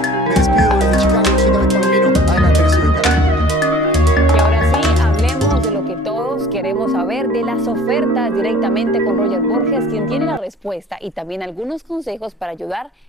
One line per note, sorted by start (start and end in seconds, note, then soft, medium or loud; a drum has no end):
0.00 2.15 C3 medium
0.00 2.15 G3 medium
0.00 3.24 D#4 medium
0.00 2.15 C5 medium
0.00 0.38 G#5 loud
0.00 closed hi-hat soft
0.00 claves medium
0.14 0.24 G4 medium
0.26 0.34 A#4 loud
0.36 0.52 C2 loud
0.36 0.48 C4 medium
0.36 0.82 G5 loud
0.36 kick loud
0.36 closed hi-hat medium
0.49 0.57 D#4 medium
0.58 0.98 C2 medium
0.58 kick loud
0.58 claves medium
0.71 0.79 G4 medium
0.71 cowbell medium
0.81 0.91 A#4 loud
0.81 1.27 D#5 loud
0.81 closed hi-hat medium
0.93 1.03 C4 loud
0.93 closed hi-hat soft
0.93 claves medium
0.98 closed hi-hat soft
1.03 1.12 C2 loud
1.03 1.13 D#4 medium
1.03 closed hi-hat soft
1.09 closed hi-hat soft
1.26 1.54 C2 medium
1.26 1.36 G4 medium
1.26 1.70 C5 loud
1.26 clap loud
1.26 closed hi-hat medium
1.38 1.46 A#4 loud
1.38 closed hi-hat soft
1.48 1.60 C4 loud
1.60 1.67 C2 medium
1.60 1.68 D#4 medium
1.70 2.17 C5 loud
1.70 closed hi-hat medium
1.83 1.91 G4 medium
1.83 closed hi-hat soft
1.93 2.03 A#4 loud
2.05 2.15 C4 loud
2.15 2.31 D#2 loud
2.15 5.73 D#3 medium
2.15 2.25 F#4 medium
2.15 3.06 D#5 loud
2.15 kick loud
2.15 closed hi-hat medium
2.28 closed hi-hat medium
2.38 2.77 D#2 medium
2.38 2.48 A#4 medium
2.38 kick loud
2.38 claves medium
2.41 kick medium
2.44 5.73 F#4 medium
2.44 kick medium
2.47 2.58 C#4 medium
2.47 kick medium
2.55 closed hi-hat medium
2.60 2.72 D#4 loud
2.72 2.80 F#4 medium
2.72 closed hi-hat medium
2.72 claves medium
2.82 2.91 D#2 loud
2.95 3.03 A#4 medium
2.95 6.63 F5 medium
3.05 3.33 D#2 medium
3.05 3.15 C#4 loud
3.05 3.29 F#5 loud
3.05 clap loud
3.05 closed hi-hat medium
3.05 claves soft
3.08 closed hi-hat soft
3.08 claves soft
3.11 claves medium
3.14 3.27 D#4 loud
3.14 kick medium
3.14 claves medium
3.27 3.37 F#4 medium
3.27 3.96 D#5 loud
3.40 3.46 D#2 medium
3.49 3.60 A#4 medium
3.49 closed hi-hat medium
3.62 3.70 C#4 loud
3.62 closed hi-hat soft
3.62 claves medium
3.72 3.84 D#4 loud
3.77 5.73 C#5 medium
3.84 3.92 F#4 medium
3.94 4.10 D#2 loud
3.94 5.29 C#5 loud
3.94 closed hi-hat medium
4.07 4.15 A#4 medium
4.07 closed hi-hat medium
4.17 4.56 D#2 medium
4.17 4.27 C#4 loud
4.17 claves medium
4.29 4.39 D#4 medium
4.29 closed hi-hat soft
4.29 cowbell soft
4.34 cowbell soft
4.39 4.49 F#4 medium
4.39 closed hi-hat medium
4.39 cowbell medium
4.45 cowbell medium
4.61 4.70 D#2 loud
4.61 4.72 A#4 medium
4.61 claves medium
4.74 4.82 C#4 medium
4.74 closed hi-hat soft
4.74 cowbell medium
4.74 claves soft
4.84 5.12 D#2 medium
4.84 4.96 D#4 loud
4.84 clap loud
4.84 closed hi-hat medium
4.96 5.04 F#4 medium
4.96 closed hi-hat medium
5.19 5.25 D#2 medium
5.19 5.24 D#4 medium
5.19 closed hi-hat soft
5.29 5.40 D#4 medium
5.29 closed hi-hat medium
5.41 5.48 G#2 medium
5.41 5.46 G#4 medium
5.41 closed hi-hat medium
5.51 5.59 C#2 loud
5.51 5.61 D#4 loud
5.63 5.71 D#4 medium
5.63 closed hi-hat soft
5.73 9.32 C3 medium
5.73 5.85 C4 medium
5.86 5.94 D#4 medium
6.02 10.37 A#3 medium
6.08 6.16 G4 medium
6.18 6.28 A#4 medium
6.31 6.40 C4 medium
6.41 6.51 D#4 medium
6.58 9.89 D#4 medium
6.63 6.73 G4 medium
6.75 6.83 A#4 medium
6.85 6.97 C4 medium
6.98 7.06 D#4 medium
7.20 7.28 G4 medium
7.30 7.40 A#4 medium
7.35 9.32 G4 medium
7.35 9.32 C5 medium
7.43 7.52 C4 medium
7.52 7.63 D#4 medium
7.75 7.85 G4 medium
7.87 7.95 A#4 medium
7.97 8.09 C4 medium
8.10 8.18 D#4 medium
8.32 8.40 G4 medium
8.42 8.52 A#4 loud
8.55 8.64 C4 medium
8.64 8.75 D#4 medium
8.87 8.97 G4 medium
8.99 9.07 A#4 medium
9.09 9.21 C4 medium
9.22 9.30 D#4 medium
9.32 10.37 D#3 medium
9.44 9.52 A#4 medium
9.54 9.64 C#4 medium
9.59 10.37 C#5 medium
9.66 9.76 D#4 medium
9.66 10.37 F5 medium
9.76 9.87 F#4 medium
9.98 10.37 F#4 medium
9.98 10.09 A#4 medium
10.11 10.19 C#4 medium
10.21 10.33 D#4 loud
10.34 10.37 F#4 medium